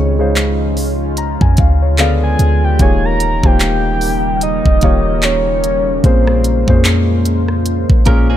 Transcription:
Already playing: 808-style bass C#2, grand piano C#3 G#3 D#4 F4 C#5, ambient pad C#3 G#3 C#4 F4, soft synth lead C#5
0.19 grand piano C#3 G#3 D#4 F4 C5
0.36 clap, closed hi-hat
0.77 open hi-hat
1.17 grand piano A#5, closed hi-hat
1.41 808-style bass F2, grand piano G#5, kick
1.57 808-style bass D2, grand piano F5, kick, closed hi-hat
1.82 grand piano C#5
1.98 grand piano D3 B3 F4 G#4 D5, ambient pad D3 B3 F4, soft synth lead F5, clap, closed hi-hat
2.24 soft synth lead G#5
2.39 808-style bass D2, closed hi-hat
2.64 soft synth lead G5
2.79 808-style bass D#1, ambient pad C#3 G3 A#3 D#4 A#4, grand piano D#3 A#3 F4 G4 C#5, soft synth lead G#5, kick, closed hi-hat
3.05 soft synth lead A#5
3.20 closed hi-hat
3.44 808-style bass D#1, grand piano D#3 A#3 F4 G4 C5, soft synth lead G5, kick
3.60 clap, closed hi-hat
4.01 open hi-hat
4.41 soft synth lead D#5, closed hi-hat
4.66 808-style bass D#1, kick
4.81 grand piano D#3 A#3 F4 G4 C#5, kick, closed hi-hat
5.23 soft synth lead C#5, clap, closed hi-hat
5.64 closed hi-hat
6.04 808-style bass A#1, grand piano A#2 A#3 C#4 G#4 C5, ambient pad G#3 F4 C5, soft synth lead C5, kick, closed hi-hat
6.27 cross-stick
6.44 closed hi-hat
6.68 808-style bass F2, grand piano A#2 A#3 C#4 G#4 C5, kick
6.85 clap, closed hi-hat
7.25 closed hi-hat
7.48 cross-stick
7.66 closed hi-hat
7.89 808-style bass A#1, kick
8.06 grand piano A#2 A#3 C#4 G#4 A#4, clean electric guitar C#4 A#4, kick, closed hi-hat
8.30 clean electric guitar C4 G#4

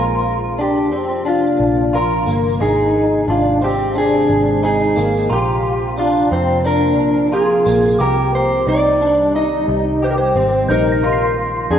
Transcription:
Already playing: picked electric bass A#1, ambient pad C3 F3 A#3 D4 F4, clean electric guitar F4 A#4
0.58 clean electric guitar D4 G4
0.92 picked electric bass F2, clean electric guitar C4
1.25 clean electric guitar D4 F4
1.60 picked electric bass A#1
1.93 clean electric guitar F4 A#4
2.27 picked electric bass G1, clean electric guitar A#3
2.60 picked electric bass G#1, ambient pad D#3 G#3 C4 C5, clean electric guitar D#4 G#4
3.28 picked electric bass G#1, clean electric guitar D4 F4
3.61 clean electric guitar C4 G4
3.95 clean electric guitar D4 G#4
4.30 picked electric bass G#1
4.63 clean electric guitar D#4 G#4
4.96 picked electric bass G#1, clean electric guitar A#3
5.29 picked electric bass A#1, ambient pad F3 A#3 C4 F4, clean electric guitar F4, synth bell A#5
5.33 clean electric guitar G4
5.98 clean electric guitar D4 F4
6.31 picked electric bass F2, clean electric guitar C4 C5
6.65 clean electric guitar D4 A#4
7.00 picked electric bass A#1
7.32 clean electric guitar F4 G#4
7.66 picked electric bass A#1, clean electric guitar A#3
7.99 picked electric bass C2, ambient pad D#3 G3 G4, clean electric guitar G4 A#4, synth bell D6
8.35 clean electric guitar C5
8.67 picked electric bass C2, clean electric guitar D#4 D5
9.01 clean electric guitar D4
9.35 clean electric guitar D#4 D#5
9.68 picked electric bass C2
10.02 clean electric guitar G4 C5
10.11 clean electric guitar A#4
10.18 clean electric guitar C5
10.36 picked electric bass G#1, clean electric guitar C4
10.68 picked electric bass A#1, ambient pad D#3 F3 G#3 A#3 F4, clean electric guitar D#4 A#4, synth bell G6
10.92 synth bell A#6
11.03 clean electric guitar F4
11.13 synth bell C7
11.71 picked electric bass F2, clean electric guitar D4 G#4

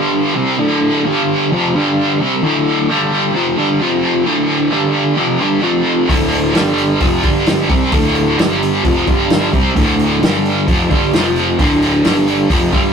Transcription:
Already playing: overdriven electric guitar G2 D3 G3
0.35 overdriven electric guitar C3 G3 C4
0.58 overdriven electric guitar D2 A2 D3
1.05 overdriven electric guitar G2 D3 G3
1.52 overdriven electric guitar F2 C3 F3
1.74 overdriven electric guitar G2 D3 G3
2.19 overdriven electric guitar C3 G3 C4
2.43 overdriven electric guitar D2 A2 D3
2.88 overdriven electric guitar G2 D3 G3
3.34 overdriven electric guitar F2 C3 F3
3.57 overdriven electric guitar G2 D3 G3
3.80 overdriven electric guitar F2 C3 F3
4.26 overdriven electric guitar D2 A2 D3
4.71 overdriven electric guitar G2 D3 G3
5.17 overdriven electric guitar F2 C3 F3
5.40 overdriven electric guitar G2 D3 G3
5.62 overdriven electric guitar F2 C3 F3
6.09 picked electric bass D1, overdriven electric guitar D2 A2 D3, kick, open hi-hat
6.32 open hi-hat
6.54 picked electric bass G1, overdriven electric guitar G2 D3 G3, snare, open hi-hat
6.78 open hi-hat
7.00 picked electric bass F1, overdriven electric guitar F2 C3 F3, kick, open hi-hat
7.23 picked electric bass G1, overdriven electric guitar G2 D3 G3, kick, open hi-hat
7.46 snare, open hi-hat
7.69 picked electric bass C2, overdriven electric guitar C3 G3 C4, kick, open hi-hat
7.92 picked electric bass D1, overdriven electric guitar D2 A2 D3, kick, open hi-hat
8.15 open hi-hat
8.38 picked electric bass G1, overdriven electric guitar G2 D3 G3, snare, open hi-hat
8.62 open hi-hat
8.84 picked electric bass F1, overdriven electric guitar F2 C3 F3, kick, open hi-hat
9.07 picked electric bass G1, overdriven electric guitar G2 D3 G3, kick, open hi-hat
9.30 snare, open hi-hat
9.52 picked electric bass C2, overdriven electric guitar C3 G3 C4, kick, open hi-hat
9.75 picked electric bass D1, overdriven electric guitar D2 A2 D3, kick, open hi-hat
9.99 open hi-hat
10.21 picked electric bass G1, overdriven electric guitar G2 D3 G3, snare, open hi-hat
10.45 open hi-hat
10.67 picked electric bass F1, overdriven electric guitar F2 C3 F3, kick, open hi-hat
10.90 picked electric bass G1, overdriven electric guitar G2 D3 G3, kick, open hi-hat
11.13 picked electric bass F1, overdriven electric guitar F2 C3 F3, snare, open hi-hat
11.36 open hi-hat
11.59 picked electric bass D1, overdriven electric guitar D2 A2 D3, kick, open hi-hat
11.82 open hi-hat
12.04 picked electric bass G1, overdriven electric guitar G2 D3 G3, snare, open hi-hat
12.27 open hi-hat
12.50 picked electric bass F1, overdriven electric guitar F2 C3 F3, kick, open hi-hat
12.72 picked electric bass G1, overdriven electric guitar G2 D3 G3, kick, open hi-hat

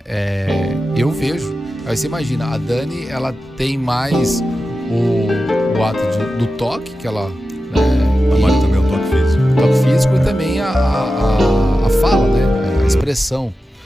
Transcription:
0.47 fm electric piano D#3 A3 C4 D4 G4
4.11 fm electric piano F3 A#3 C4 D#4 G4
5.29 nylon-string guitar A#3 G4
5.48 nylon-string guitar C4 A4
5.75 nylon-string guitar D4 A#4
5.94 nylon-string guitar D#4 C5
6.20 nylon-string guitar G4 D#5
7.75 sub bass C2, fm electric piano G3 C4 D4 D#4 A4
8.47 fm electric piano G3 C4 D4 D#4 A4
8.93 nylon-string guitar A3 F4
9.12 sub bass D2, nylon-string guitar G4
9.38 sub bass C3
9.57 fm electric piano G3 C4 D4 D#4 A4, nylon-string guitar C4 A4
9.83 nylon-string guitar D#4 C5
10.48 sub bass C2
10.74 sub bass C2, fm electric piano D5 F5
10.94 fm electric piano C5 D#5
11.20 sub bass F#1, fm electric piano A4 C5
11.38 sub bass F1, fm electric piano G3 C4 D#4 F4 A#4
12.11 fm electric piano G3 C4 D#4 F4 G4
12.75 sub bass C2

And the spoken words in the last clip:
É, eu vejo. Aí você imagina, a Dani, ela tem mais o, o ato de- do toque, que ela. Né, A Mari e- também é o toque físico. o toque físico e É. também a, a, a, a fala, né? A, a Uhum. expressão.